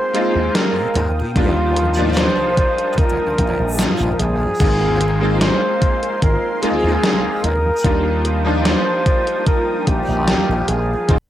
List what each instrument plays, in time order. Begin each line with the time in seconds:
Already playing: electric grand piano G#3 A#3 C4 D#4 F4, analog synth pad A#4 F5 G#5 C6, flugelhorn C5
0.13 electric grand piano G#3 A#3 C4 D#4 F4, closed hi-hat
0.35 slap bass D#2
0.55 flugelhorn A#4, snare, closed hi-hat
0.95 slap bass D#2, analog synth pad A#4 G5 D#6, closed hi-hat
1.35 slap bass D#2, electric grand piano G3 A#3 D4 D#4 F4, flugelhorn F4, kick, closed hi-hat
1.76 closed hi-hat
1.96 electric grand piano F3 A#3 D4 D#4 F4
2.17 flugelhorn C5, snare, closed hi-hat
2.57 kick, closed hi-hat
2.78 closed hi-hat
2.98 flugelhorn A#4, kick, closed hi-hat
3.38 slap bass A#1, kick, closed hi-hat
3.60 slap bass A#1
3.79 flugelhorn F4, snare, closed hi-hat
4.00 slap bass A#1
4.12 flugelhorn A#4
4.19 slap bass A#1, flugelhorn G#4, closed hi-hat
4.59 slap bass G#1, electric grand piano G#3 A#3 C4 D#4 F4, analog synth pad A#4 F5 G#5 C6, kick, closed hi-hat, crash
5.01 closed hi-hat
5.20 electric grand piano G#3 A#3 C4 D#4 F4
5.41 flugelhorn C5, snare, closed hi-hat
5.82 kick, closed hi-hat
6.03 closed hi-hat
6.22 slap bass G#1, flugelhorn A#4, kick, closed hi-hat
6.62 electric grand piano G#3 A#3 C4 D#4 F4, flugelhorn G#4, closed hi-hat
6.84 slap bass D#2
7.03 snare, closed hi-hat
7.44 slap bass D#2, analog synth pad A#4 F5 G5 D#6, flugelhorn A#4, closed hi-hat
7.84 slap bass D#2, electric grand piano G3 A#3 D4 D#4 F4, kick, closed hi-hat
8.25 closed hi-hat
8.45 electric grand piano F3 A#3 D4 D#4 F4
8.65 flugelhorn C5, snare, closed hi-hat
9.06 kick, closed hi-hat
9.27 closed hi-hat
9.46 flugelhorn A#4, kick, closed hi-hat
9.87 slap bass A#1, flugelhorn G4, kick, closed hi-hat
10.09 slap bass A#1
10.28 snare, closed hi-hat
10.49 slap bass A#1
10.68 slap bass A#1, flugelhorn G#4, closed hi-hat
11.08 slap bass G#1, electric grand piano G#3 A#3 C4 D#4 F4, analog synth pad A#4 G#5 C6, kick, closed hi-hat